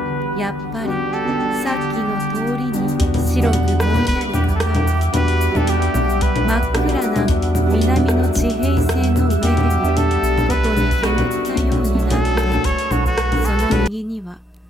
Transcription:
Already playing: E2 D3 G3 B3 D4 F#4 B4 F#5
0.05 cabasa
0.20 cabasa
0.32 cabasa
0.59 cabasa
0.74 cabasa
0.84 E2 G3 B3 D4 F#4 G4, cabasa
1.13 A4, cabasa
1.23 E2 G3
1.27 B3 D4 G4, cabasa
1.40 cabasa
1.67 G4, cabasa
1.81 cabasa
1.93 G4, cabasa
2.20 cabasa
2.35 cabasa
2.47 cabasa
2.72 E2 G3 B3 D4, cabasa
2.76 G4
2.88 cabasa
2.98 E2 G3 B3 D4 F#4 E5 F#5 D6, kick, open hi-hat, cabasa
3.14 open hi-hat, low conga
3.27 cabasa
3.37 G3 B3
3.41 D4 F#5, cabasa
3.53 open hi-hat, low conga, cabasa
3.68 open hi-hat
3.80 B4, cross-stick, cabasa
3.94 low conga, cabasa
4.07 E1 B4, kick, open hi-hat, cabasa
4.21 open hi-hat
4.34 E2 G4, low conga, cabasa
4.48 kick, cabasa
4.55 A4
4.60 G4, cross-stick, open hi-hat, cabasa
4.75 open hi-hat, low conga
4.87 cabasa
5.01 open hi-hat, cabasa
5.12 E2 G3 B3 D4 F#4 B4, open hi-hat, low conga, cabasa
5.28 open hi-hat
5.41 cabasa
5.52 E2 G3 B3, low conga
5.56 D4 G4 A4, cabasa
5.67 G4, open hi-hat, cabasa
5.82 open hi-hat
5.94 B1, low conga, cabasa
6.10 cabasa
6.21 B4, kick, open hi-hat, cabasa
6.36 open hi-hat, low conga
6.49 cabasa
6.63 kick, cabasa
6.73 G3 B3 D4 F#4, cross-stick, open hi-hat, low conga, cabasa
6.89 open hi-hat
7.02 cabasa
7.16 open hi-hat, low conga, cabasa
7.27 E2 G3 B3 D4 F#4 E6, kick, open hi-hat, cabasa
7.42 open hi-hat
7.55 low conga, cabasa
7.66 G3 B3, cabasa
7.72 D4 F#4
7.81 open hi-hat, cabasa
7.96 open hi-hat, low conga
8.08 cross-stick, cabasa
8.23 cabasa
8.35 E1, kick, open hi-hat, low conga, cabasa
8.50 open hi-hat
8.62 E2, cabasa
8.77 kick, low conga, cabasa
8.89 cross-stick, open hi-hat, cabasa
9.04 open hi-hat
9.16 low conga, cabasa
9.30 open hi-hat, cabasa
9.41 E2 G3 B3 D4 G4 F#5, open hi-hat, cabasa
9.57 open hi-hat, low conga
9.70 cabasa
9.81 E2 G3 B3, cabasa
9.86 D4 G4
9.97 A4, open hi-hat, low conga, cabasa
10.11 open hi-hat
10.22 B1, cabasa
10.38 low conga, cabasa
10.50 B4, kick, open hi-hat, cabasa
10.64 open hi-hat
10.77 low conga, cabasa
10.91 kick, open hi-hat, cabasa
11.02 G3 B3 D4 F#4, cross-stick, open hi-hat, cabasa
11.18 open hi-hat, low conga
11.31 cabasa
11.45 open hi-hat, cabasa
11.55 B1 A3 C#4 D4 F#4 A4 B4 B5, kick, open hi-hat, cabasa
11.72 open hi-hat, low conga
11.85 cabasa
11.95 A3 C#4
11.99 D4 F#4, cabasa
12.10 A4, open hi-hat, low conga, cabasa
12.25 open hi-hat
12.37 cross-stick, cabasa
12.52 low conga, cabasa
12.64 F#1 C#5, kick, open hi-hat, cabasa
12.79 open hi-hat
12.90 B1 F#4, low conga, cabasa
13.06 F#4, kick, cabasa
13.18 cross-stick, open hi-hat, cabasa
13.32 open hi-hat, low conga
13.45 A4, cabasa
13.59 open hi-hat, cabasa
13.70 B1 A3 C#4 D4 F#4 B4, open hi-hat, low conga, cabasa

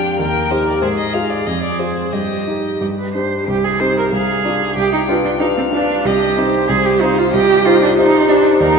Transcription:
Already playing: F2 D4 G4 G5
0.19 D#2 A#4 G5
0.50 D#4 G4 C5
0.66 D5
0.81 G#2 G#4 C5
0.98 D#5
1.13 F4 G#4 F5
1.30 D5
1.46 F2 G#4 D#5
1.63 D5
1.79 F4 G#4 C5
2.13 G2 G4 D#5
2.48 D#4 G4
2.81 G2 G4
2.98 B4
3.14 D4 G4 C5
3.47 C2 G4
3.64 G#4
3.80 C4 D#4 G4 C5
3.98 A#4
4.12 C2 G#4 F5
4.44 D4 F4 D5
4.76 C2 G4 G5
4.94 D#4
5.09 D4 F4 B4
5.25 D4
5.40 D4 D#4 F4 B4 F5
5.57 C4
5.72 D4 F4 B4
6.05 C2 G4 D#5
6.37 C4 D#4 C5
6.69 C2 G#4
6.86 G4
7.01 C4 D#4 F4 C5
7.18 F4
7.33 C2 G4 D#5
7.66 D#4 F4 G4 C5
7.82 D4
7.97 D#4 G4 C5
8.28 D4 D#4 G4 C5
8.60 D#2 D#4 A#4

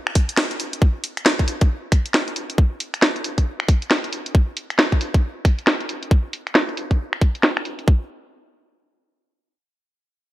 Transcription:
0.07 finger snap
0.15 kick, open hi-hat
0.29 closed hi-hat
0.37 snare
0.51 closed hi-hat
0.60 open hi-hat
0.73 closed hi-hat
0.82 kick
1.04 open hi-hat
1.17 finger snap, closed hi-hat
1.26 snare
1.39 kick, closed hi-hat
1.48 open hi-hat
1.61 kick, closed hi-hat
1.92 finger snap, kick, open hi-hat
2.06 closed hi-hat
2.14 snare
2.28 closed hi-hat
2.36 open hi-hat
2.50 closed hi-hat
2.58 kick
2.80 open hi-hat
2.94 finger snap, closed hi-hat
3.02 snare
3.16 closed hi-hat
3.24 open hi-hat
3.38 kick, closed hi-hat
3.60 finger snap
3.68 kick, open hi-hat
3.82 closed hi-hat
3.91 snare
4.04 closed hi-hat
4.13 open hi-hat
4.26 closed hi-hat
4.35 kick
4.57 open hi-hat
4.70 finger snap, closed hi-hat
4.79 snare
4.92 kick, closed hi-hat
5.01 open hi-hat
5.14 kick, closed hi-hat
5.45 finger snap, kick, open hi-hat
5.59 closed hi-hat
5.67 snare
5.81 closed hi-hat
5.89 open hi-hat
6.03 closed hi-hat
6.11 kick
6.33 open hi-hat
6.47 finger snap, closed hi-hat
6.55 snare
6.69 closed hi-hat
6.77 open hi-hat
6.91 kick, closed hi-hat
7.13 finger snap, closed hi-hat
7.21 kick, open hi-hat
7.35 closed hi-hat
7.43 snare
7.57 finger snap, closed hi-hat
7.65 open hi-hat
7.79 closed hi-hat
7.88 kick

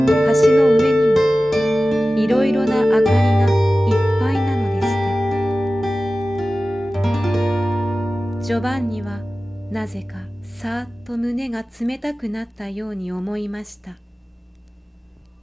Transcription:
Already playing: C3 A#3
0.07 D3 A4
0.43 A4
0.79 A4
1.16 C5
1.52 A3 D5
1.91 D4
2.30 F#4
2.67 A4
3.06 G2 G4
3.47 A#4
3.91 A4
4.35 G4
4.81 A#3 G4
5.31 D4
5.83 G4
6.38 F4
6.94 G2
7.04 A#3
7.14 D4
7.24 F4
7.34 A#4

